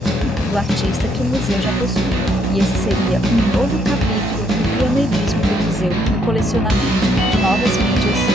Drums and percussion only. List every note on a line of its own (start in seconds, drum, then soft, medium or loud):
0.05 snare loud
0.05 open hi-hat medium
0.21 kick medium
0.21 open hi-hat medium
0.37 kick medium
0.37 open hi-hat medium
0.53 open hi-hat medium
0.69 snare loud
0.69 open hi-hat medium
0.84 kick medium
0.84 open hi-hat medium
1.00 kick medium
1.00 open hi-hat medium
1.16 open hi-hat medium
1.33 snare medium
1.49 snare medium
1.64 open hi-hat medium
1.80 open hi-hat medium
1.95 snare loud
1.95 open hi-hat medium
2.12 kick medium
2.12 open hi-hat soft
2.27 kick loud
2.27 open hi-hat medium
2.44 open hi-hat medium
2.60 snare loud
2.60 open hi-hat medium
2.75 kick medium
2.75 open hi-hat medium
2.91 kick medium
2.91 open hi-hat medium
3.07 open hi-hat medium
3.23 snare loud
3.23 open hi-hat medium
3.38 kick medium
3.38 open hi-hat medium
3.54 kick loud
3.54 open hi-hat medium
3.70 open hi-hat medium
3.85 snare loud
3.85 open hi-hat medium
4.01 kick loud
4.01 open hi-hat medium
4.17 open hi-hat medium
4.33 open hi-hat medium
4.49 snare loud
4.49 open hi-hat medium
4.64 kick medium
4.64 open hi-hat soft
4.80 kick medium
4.80 open hi-hat medium
4.96 open hi-hat soft
5.12 snare loud
5.12 open hi-hat medium
5.28 kick medium
5.28 open hi-hat medium
5.43 kick medium
5.43 snare medium
5.60 snare medium
5.91 high tom medium
6.06 kick loud
6.06 mid tom medium
6.38 floor tom medium
6.54 floor tom medium
6.70 kick loud
6.70 crash loud
7.02 snare loud
7.02 open hi-hat medium
7.17 kick medium
7.33 kick loud
7.33 open hi-hat medium
7.65 snare loud
7.65 open hi-hat medium
7.81 kick medium
7.96 kick loud
7.96 open hi-hat medium
8.28 snare loud
8.28 open hi-hat medium